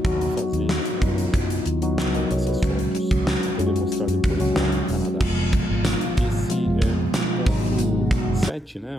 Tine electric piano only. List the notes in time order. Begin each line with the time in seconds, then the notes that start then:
0.04 F#3 B3 D#4 F#4
1.01 F#3 B3 D#4 E4
1.09 F4
1.82 F#3 B3 D#4 F#4
1.98 F#4 B4
2.15 A#4 D#5
2.31 G#4 C#5
2.47 F#4 B4
2.62 F#3 G#3 C#4 F#4
3.59 F#3 G#3 C#4 F4
3.67 F#4
4.39 F#3 G#3 C#4 F#4
5.20 F3 G#3 B3 F4
6.49 F3 G#3 B3 F4
7.47 F#3 G#3 B3 D#4